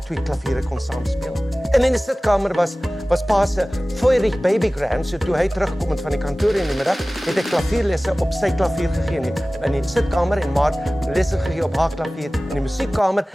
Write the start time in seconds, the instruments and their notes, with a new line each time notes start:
Already playing: marimba C#5
0.02 shaker
0.16 808-style bass B1, tine electric piano E3 C#4 D#4 B4, clean electric guitar E4 G#4, cross-stick
0.33 shaker
0.46 808-style bass C#2, tine electric piano E3 C#4 D#4 B4, clean electric guitar G#4 B4, marimba B4, kick, cross-stick, shaker
0.62 shaker
0.76 clean electric guitar A4 C#5
0.92 tine electric piano E3 C#4 D#4 B4, clean electric guitar A4 C#5, cross-stick, shaker
1.05 marimba C#5, kick, shaker
1.22 clean electric guitar G#4 B4, marimba C#5, shaker
1.35 808-style bass B1, tine electric piano E3 C#4 D#4 B4, clean electric guitar G#4 B4, shaker
1.52 marimba E5, shaker
1.65 808-style bass C#2, marimba C#5, kick, shaker
1.81 clean electric guitar G#4 B4, shaker
1.95 clean electric guitar E4 G#4, cross-stick
2.11 shaker
2.24 clean electric guitar G#4 B4, kick, cross-stick, shaker
2.40 shaker
2.54 tine electric piano E3 C#4 D#4 B4, clean electric guitar E4 G#4, cross-stick
2.71 shaker
2.83 808-style bass G#1, tine electric piano F#3 C4 D#4 G#4, clean electric guitar G#4 C5, marimba D#5, kick, cross-stick, shaker
3.00 shaker
3.14 clean electric guitar C5 D#5, marimba D#5
3.29 tine electric piano F#3 C4 D#4 G#4, clean electric guitar C5 D#5, cross-stick, shaker
3.43 kick, shaker
3.60 clean electric guitar G#4 C5, shaker
3.72 808-style bass F#1, tine electric piano F#3 C4 D#4 G#4, clean electric guitar G#4 C5, marimba B4, shaker
3.89 marimba C5, shaker
4.02 808-style bass G#1, tine electric piano F#3 C4 D#4 G#4, kick, shaker
4.19 clean electric guitar G#4 C5, shaker
4.33 clean electric guitar G#4 B4, cross-stick
4.48 tine electric piano F#3 C4 D#4 G#4, shaker
4.61 clean electric guitar G#4 C5, kick, cross-stick, shaker
4.77 shaker
4.91 808-style bass F#1, tine electric piano F#3 C4 D#4 G#4, clean electric guitar E4 G#4, cross-stick
5.08 shaker
5.21 808-style bass G#1, tine electric piano F#3 C4 D#4 G#4, clean electric guitar G#4 C5, marimba B4, kick, cross-stick, shaker
5.37 shaker
5.50 clean electric guitar C5 D#5, shaker
5.67 tine electric piano F#3 C4 D#4 G#4, clean electric guitar C5 D#5, cross-stick, shaker
5.80 marimba C5, kick, shaker
5.97 clean electric guitar G#4 C5, shaker
6.10 808-style bass F#1, tine electric piano F#3 C4 D#4 G#4, clean electric guitar G#4 C5, marimba C5, shaker
6.27 shaker
6.40 808-style bass G#1, marimba C5, kick, snare, shaker
6.48 snare
6.56 clean electric guitar G#4 C5, snare, shaker
6.63 snare
6.70 clean electric guitar G#4 B4, snare, shaker
6.78 snare
6.86 snare, shaker
6.93 snare
6.99 clean electric guitar G#4 C5, kick, snare, shaker
7.08 snare
7.15 snare, shaker
7.22 snare
7.29 tine electric piano F#3 C4 D#4 G#4, clean electric guitar E4 G#4, snare, shaker
7.37 snare
7.46 snare, shaker
7.52 snare
7.59 808-style bass C#2, analog synth pad C#3 E3 B3 C#4, tine electric piano E3 C#4 D#4 B4, kick, cross-stick, crash, low conga, shaker
7.75 clean electric guitar C#5 E5, shaker
7.89 clean electric guitar A4 C#5
8.05 tine electric piano E3 C#4 D#4 B4, cross-stick, shaker
8.18 marimba E5, kick, high bongo, shaker
8.35 marimba F#5, shaker
8.48 808-style bass B1, tine electric piano E3 C#4 D#4 B4, clean electric guitar G#4 B4, low bongo, shaker
8.64 marimba E5, high bongo, low bongo, shaker
8.77 808-style bass C#2, tine electric piano E3 C#4 D#4 B4, clean electric guitar E4 G#4, kick, low conga, shaker
8.93 marimba C#5, mid tom, shaker
9.07 clean electric guitar G#4 B4, cross-stick, low conga
9.23 tine electric piano E3 C#4 D#4 B4, marimba C#5, mid tom, low bongo, shaker
9.36 marimba E5, kick, cross-stick, high bongo, shaker
9.52 clean electric guitar A4 C#5, shaker
9.66 808-style bass B1, tine electric piano E3 C#4 D#4 B4, clean electric guitar G#4 B4, cross-stick
9.83 shaker
9.96 808-style bass C#2, tine electric piano E3 C#4 D#4 B4, kick, cross-stick, low conga, shaker
10.12 clean electric guitar C#5 E5, shaker
10.27 clean electric guitar A4 C#5
10.42 tine electric piano E3 C#4 D#4 B4, cross-stick, shaker
10.56 marimba E5, kick, high bongo, shaker
10.72 marimba F#5, shaker
10.85 808-style bass B1, tine electric piano E3 C#4 D#4 B4, clean electric guitar G#4 B4, low bongo, shaker
11.02 marimba E5, high bongo, low bongo, shaker
11.15 808-style bass C#2, clean electric guitar E4 G#4, kick, low conga, shaker
11.31 marimba C#5, mid tom, shaker
11.45 clean electric guitar G#4 B4, cross-stick, low conga
11.61 marimba B4, mid tom, low bongo, shaker
11.74 marimba B4, kick, cross-stick, high bongo, shaker
11.90 clean electric guitar A4 C#5, shaker
12.04 tine electric piano E3 C#4 D#4 B4, clean electric guitar G#4 B4, cross-stick
12.21 shaker
12.34 808-style bass G#1, tine electric piano F#3 C4 D#4 G#4, analog synth pad G#3 C4 F#4, kick, cross-stick, low conga, shaker
12.50 clean electric guitar C5 D#5, shaker
12.64 clean electric guitar G#4 C5
12.80 tine electric piano F#3 C4 D#4 G#4, cross-stick, shaker
12.93 marimba D#5, kick, high bongo, shaker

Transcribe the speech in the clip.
twee klaviere kon saam speel. En in die sitkamer was was pa se Feurich baby grand, so toe hy teruggekom het van die kantoor in die middag, het hy klavierlesse op sy klavier gegee in die, in die sitkamer en maat lesse gegee op haar klavier in die musiekkamer